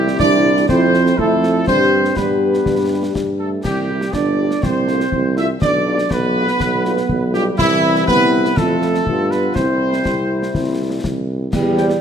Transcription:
Already playing: C2 G3 C4 E4 G4
0.08 snare
0.19 C2 D4 D5, concert bass drum, snare
0.57 snare
0.69 F2 A3 C4 E4 C5, concert bass drum, snare
0.94 snare
1.06 snare
1.18 F2 A3 C4 E4 A4, concert bass drum
1.43 snare
1.67 G2 G3 C4 D4 G4 C5, concert bass drum, snare
2.05 snare
2.16 G2 G3 B3 D4 G4 B4, concert bass drum, snare
2.54 snare
2.66 G2, concert bass drum, snare
3.15 G2, concert bass drum, snare
3.40 A3 A4
3.64 C2 G3 G4, concert bass drum, snare, crash
3.89 G3 E4 G4
4.01 snare
4.13 G1 D4 D5, concert bass drum, snare
4.38 G3 E4 G4
4.51 snare
4.63 C2 C4 C5, concert bass drum, snare
4.88 A3 D4 F4, snare
5.00 snare
5.12 C2, concert bass drum
5.36 A3 D4 E4 F4 E5, snare
5.62 B1 D4 D5, concert bass drum, snare
5.87 G3 D4 F4
5.98 snare
6.10 B1 B3 B4, concert bass drum, snare
6.35 G3 D4 F4
6.48 snare
6.60 B1, concert bass drum, snare
6.85 G3 D4 F4, snare
6.97 snare
7.09 B1, concert bass drum
7.34 G3 D4 F4 G4, snare
7.58 C2 E3 G3 C4 E4, concert bass drum, snare, crash
7.95 snare
8.08 C2 B3 B4, concert bass drum, snare
8.45 snare
8.57 F2 A3 C4 F4 A4, concert bass drum, snare
8.82 snare
8.94 snare
9.06 G2 G3 B3 F4, concert bass drum
9.31 B3 B4, snare
9.55 C2 G3 C4 E4 C5, concert bass drum, snare
9.93 snare
10.05 C2, concert bass drum, snare
10.42 snare
10.55 C2, concert bass drum, snare
11.04 C2, concert bass drum, snare
11.53 E2 G3, concert bass drum, snare, crash
11.77 C5 G5, snare
11.90 snare

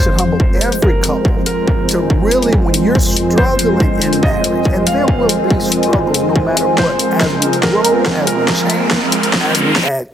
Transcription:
Already playing: F2 F3 G#3 C4 F4 C5
0.19 closed hi-hat
0.30 D#5
0.40 A#4, kick
0.61 closed hi-hat
0.72 closed hi-hat
0.79 A#4 G#5, kick
1.04 closed hi-hat
1.25 kick
1.46 A#4, closed hi-hat
1.68 kick
1.89 closed hi-hat
2.10 kick
2.31 closed hi-hat
2.42 closed hi-hat
2.53 kick
2.74 closed hi-hat
2.95 kick
3.16 closed hi-hat
3.38 C5, kick
3.59 closed hi-hat
3.80 kick
4.02 closed hi-hat
4.13 closed hi-hat
4.23 D#5, kick
4.44 closed hi-hat
4.65 kick
4.87 F5, closed hi-hat
5.08 kick
5.29 closed hi-hat
5.50 kick
5.72 closed hi-hat
5.83 closed hi-hat
5.93 kick
6.14 closed hi-hat
6.36 kick
6.57 closed hi-hat
6.78 A#4 C5, kick, snare, riser
6.99 closed hi-hat
7.21 kick, snare
7.42 closed hi-hat
7.53 closed hi-hat
7.63 A#4, kick, snare
7.85 closed hi-hat
8.06 kick, snare
8.27 A#4, closed hi-hat
8.48 kick, snare
8.70 closed hi-hat
8.91 kick, snare
9.12 closed hi-hat
9.23 closed hi-hat
9.33 kick, snare
9.55 closed hi-hat
9.76 kick, snare

